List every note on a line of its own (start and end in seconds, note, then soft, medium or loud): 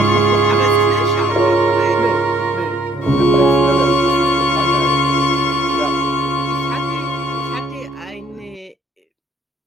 0.00 1.32 G#2 soft
0.00 1.36 F4 soft
0.00 2.75 F4 soft
0.00 1.36 G#4 medium
0.00 1.36 G#4 soft
0.00 1.36 C#5 soft
0.00 2.49 C#6 medium
1.36 3.02 F4 soft
1.36 3.02 G#4 soft
1.36 3.03 A#4 medium
1.36 3.02 C#5 soft
3.06 7.52 C#2 soft
3.06 7.53 C#3 soft
3.06 7.52 F4 soft
3.06 7.53 C#6 medium
3.13 7.59 C#3 soft
3.20 7.66 F4 soft
3.27 7.73 G#4 soft
3.34 7.80 C#5 soft
3.41 7.87 G#5 soft